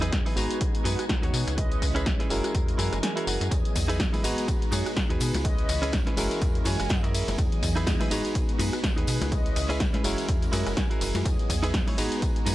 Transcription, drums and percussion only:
0.02 closed hi-hat, tambourine
0.12 kick, snare, closed hi-hat, tambourine
0.26 open hi-hat, tambourine
0.37 open hi-hat, tambourine
0.51 closed hi-hat, tambourine
0.61 kick, closed hi-hat, tambourine
0.75 closed hi-hat, tambourine
0.85 open hi-hat, tambourine
0.99 cross-stick, closed hi-hat, tambourine
1.09 kick, snare, closed hi-hat, tambourine
1.23 closed hi-hat, tambourine
1.34 open hi-hat, tambourine
1.48 closed hi-hat, tambourine
1.58 kick, closed hi-hat, tambourine
1.72 closed hi-hat, tambourine
1.82 kick, open hi-hat, tambourine
1.96 closed hi-hat, tambourine
2.06 kick, snare, closed hi-hat, tambourine
2.20 snare, closed hi-hat, tambourine
2.30 open hi-hat, tambourine
2.44 cross-stick, closed hi-hat, tambourine
2.55 kick, closed hi-hat, tambourine
2.68 closed hi-hat, tambourine
2.79 open hi-hat, tambourine
2.93 cross-stick, closed hi-hat, tambourine
3.03 snare, closed hi-hat, tambourine
3.17 closed hi-hat, tambourine
3.27 open hi-hat, tambourine
3.41 closed hi-hat, tambourine
3.51 kick, closed hi-hat, tambourine
3.65 closed hi-hat, tambourine
3.75 kick, open hi-hat, ride, tambourine
3.89 closed hi-hat, tambourine
4.00 kick, snare, closed hi-hat, tambourine
4.14 open hi-hat, tambourine, high conga
4.24 open hi-hat, ride, tambourine
4.38 closed hi-hat, tambourine
4.48 kick, closed hi-hat, tambourine
4.62 closed hi-hat, tambourine
4.72 open hi-hat, ride, tambourine, high conga
4.86 cross-stick, closed hi-hat, tambourine
4.96 kick, snare, closed hi-hat, tambourine
5.10 closed hi-hat, tambourine
5.20 open hi-hat, ride, tambourine
5.34 closed hi-hat, tambourine, high conga
5.45 kick, closed hi-hat, tambourine
5.58 closed hi-hat, tambourine
5.69 open hi-hat, ride, tambourine
5.83 closed hi-hat, tambourine
5.93 kick, snare, closed hi-hat, tambourine
6.07 snare, closed hi-hat, tambourine, high conga
6.17 open hi-hat, ride, tambourine
6.31 closed hi-hat, tambourine
6.42 kick, closed hi-hat, tambourine
6.55 closed hi-hat, tambourine
6.65 open hi-hat, ride, tambourine, high conga
6.79 cross-stick, closed hi-hat, tambourine
6.89 kick, snare, closed hi-hat, tambourine
6.91 tambourine
7.04 closed hi-hat, tambourine
7.15 open hi-hat, ride, tambourine
7.28 closed hi-hat, tambourine, high conga
7.38 kick, closed hi-hat, tambourine
7.52 closed hi-hat, tambourine
7.63 kick, open hi-hat, ride, tambourine
7.76 closed hi-hat, tambourine
7.87 kick, snare, closed hi-hat, tambourine
8.01 open hi-hat, tambourine, high conga
8.11 open hi-hat, ride, tambourine
8.25 closed hi-hat, tambourine
8.35 kick, closed hi-hat, tambourine
8.49 closed hi-hat, tambourine
8.59 open hi-hat, ride, tambourine, high conga
8.73 cross-stick, closed hi-hat, tambourine
8.84 kick, snare, closed hi-hat, tambourine
8.98 closed hi-hat, tambourine
9.07 open hi-hat, ride, tambourine
9.21 closed hi-hat, tambourine, high conga
9.32 kick, closed hi-hat, tambourine
9.46 closed hi-hat, tambourine
9.56 open hi-hat, ride, tambourine
9.70 closed hi-hat, tambourine
9.80 kick, snare, closed hi-hat, tambourine
9.94 snare, closed hi-hat, tambourine, high conga
10.04 open hi-hat, ride, tambourine
10.18 closed hi-hat, tambourine
10.28 kick, closed hi-hat, tambourine
10.42 closed hi-hat, tambourine
10.53 open hi-hat, ride, tambourine, high conga
10.66 cross-stick, closed hi-hat, tambourine
10.77 kick, snare, closed hi-hat, tambourine
10.91 closed hi-hat, tambourine
11.01 open hi-hat, ride, tambourine
11.15 closed hi-hat, tambourine, high conga
11.25 kick, closed hi-hat, tambourine
11.39 closed hi-hat, tambourine
11.50 kick, open hi-hat, ride, tambourine
11.63 closed hi-hat, tambourine
11.74 kick, snare, closed hi-hat, tambourine
11.88 open hi-hat, tambourine, high conga
11.98 open hi-hat, ride, tambourine
12.12 closed hi-hat, tambourine
12.22 kick, closed hi-hat, tambourine
12.36 closed hi-hat, tambourine
12.46 open hi-hat, ride, tambourine, high conga

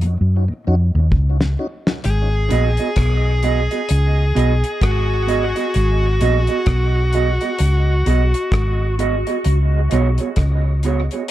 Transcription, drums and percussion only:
0.01 closed hi-hat
1.12 kick
1.41 snare
1.87 snare
2.04 closed hi-hat
2.50 closed hi-hat
2.77 closed hi-hat
2.96 kick, cross-stick, closed hi-hat
3.43 closed hi-hat
3.71 closed hi-hat
3.89 closed hi-hat
4.36 closed hi-hat
4.64 closed hi-hat
4.81 kick, cross-stick, closed hi-hat
5.28 closed hi-hat
5.56 closed hi-hat
5.74 closed hi-hat
6.21 closed hi-hat
6.47 closed hi-hat
6.66 kick, cross-stick, closed hi-hat
7.13 closed hi-hat
7.41 closed hi-hat
7.58 closed hi-hat
8.06 closed hi-hat
8.34 closed hi-hat
8.52 kick, cross-stick, closed hi-hat
8.99 closed hi-hat
9.27 closed hi-hat
9.44 closed hi-hat
9.91 closed hi-hat
10.18 closed hi-hat
10.36 kick, cross-stick, closed hi-hat
10.83 closed hi-hat
11.11 closed hi-hat

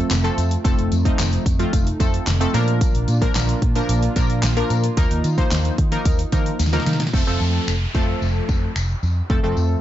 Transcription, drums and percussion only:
0.11 snare, clap, closed hi-hat, tambourine
0.25 closed hi-hat
0.38 closed hi-hat, tambourine
0.51 closed hi-hat
0.65 kick, closed hi-hat, tambourine
0.79 closed hi-hat
0.92 closed hi-hat, tambourine
1.05 kick, closed hi-hat
1.19 snare, clap, closed hi-hat, tambourine
1.33 closed hi-hat
1.46 kick, closed hi-hat, tambourine
1.60 closed hi-hat
1.73 kick, closed hi-hat, tambourine
1.87 closed hi-hat
2.00 kick, closed hi-hat, tambourine
2.14 closed hi-hat
2.27 snare, clap, closed hi-hat, tambourine
2.41 closed hi-hat
2.54 closed hi-hat, tambourine
2.68 closed hi-hat
2.81 kick, closed hi-hat, tambourine
2.95 closed hi-hat
3.08 closed hi-hat, tambourine
3.22 kick, closed hi-hat
3.35 snare, clap, closed hi-hat, tambourine
3.49 closed hi-hat
3.62 kick, closed hi-hat
3.75 closed hi-hat
3.89 closed hi-hat, tambourine
4.03 closed hi-hat
4.16 kick, closed hi-hat, tambourine
4.30 closed hi-hat
4.43 snare, clap, closed hi-hat, tambourine
4.57 closed hi-hat
4.70 closed hi-hat, tambourine
4.84 closed hi-hat
4.97 kick, closed hi-hat, tambourine
5.11 closed hi-hat
5.24 closed hi-hat, tambourine
5.38 kick, closed hi-hat
5.51 snare, clap, closed hi-hat, tambourine
5.65 closed hi-hat
5.78 kick, closed hi-hat
5.92 closed hi-hat
6.05 kick, closed hi-hat, tambourine
6.19 closed hi-hat
6.32 kick, closed hi-hat, tambourine
6.46 closed hi-hat
6.59 snare, closed hi-hat, tambourine
6.66 snare
6.73 snare, closed hi-hat
6.80 snare
6.86 snare, closed hi-hat, tambourine
6.93 snare
7.00 snare, closed hi-hat
7.07 snare
7.14 kick, tambourine
7.41 tambourine
7.68 finger snap, tambourine
7.95 kick, tambourine
8.22 tambourine
8.49 kick, tambourine
8.76 finger snap, tambourine
9.03 tambourine
9.30 kick
9.57 tambourine

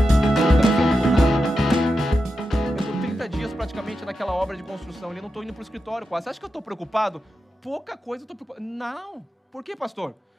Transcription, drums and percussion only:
0.09 kick, closed hi-hat, muted conga
0.23 snare, closed hi-hat
0.36 clap, closed hi-hat
0.50 kick, closed hi-hat
0.64 snare, clap, high conga
0.91 open hi-hat
1.05 closed hi-hat, high conga
1.18 kick, closed hi-hat
1.45 closed hi-hat, muted conga
1.58 closed hi-hat
1.71 snare, clap, high conga
1.86 closed hi-hat
1.99 closed hi-hat, low conga
2.12 kick, closed hi-hat
2.25 closed hi-hat, muted conga
2.40 snare, closed hi-hat
2.52 kick, clap, closed hi-hat, low conga
2.66 closed hi-hat
2.79 snare, clap, high conga
2.93 closed hi-hat
3.07 open hi-hat
3.20 closed hi-hat, high conga
3.33 kick, closed hi-hat, muted conga
3.61 kick, closed hi-hat, muted conga
3.75 closed hi-hat
3.87 snare, clap, high conga
4.02 closed hi-hat
4.15 closed hi-hat
4.28 kick, closed hi-hat
4.41 kick, closed hi-hat, muted conga
4.56 closed hi-hat
4.68 clap, closed hi-hat
4.81 kick, closed hi-hat
4.95 snare, clap, high conga
5.09 closed hi-hat
5.23 open hi-hat
5.36 closed hi-hat, high conga
5.49 kick, closed hi-hat, muted conga
5.62 closed hi-hat
5.76 kick, closed hi-hat, muted conga
5.90 closed hi-hat
6.03 snare, clap, high conga
6.17 closed hi-hat
6.30 closed hi-hat, low conga
6.44 kick, closed hi-hat
6.57 closed hi-hat, muted conga
6.72 closed hi-hat
6.85 kick, clap, closed hi-hat, low conga
6.98 closed hi-hat
7.11 snare, clap, high conga
7.25 kick
7.38 open hi-hat
7.52 closed hi-hat, high conga

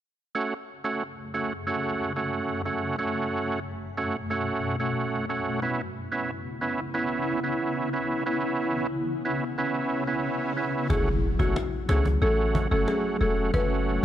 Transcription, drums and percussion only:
10.90 cajon bass
11.40 cajon bass
11.56 cajon slap
11.89 cajon slap
12.05 cajon bass
12.55 cajon bass, cajon slap
12.88 cajon slap
13.54 cajon bass

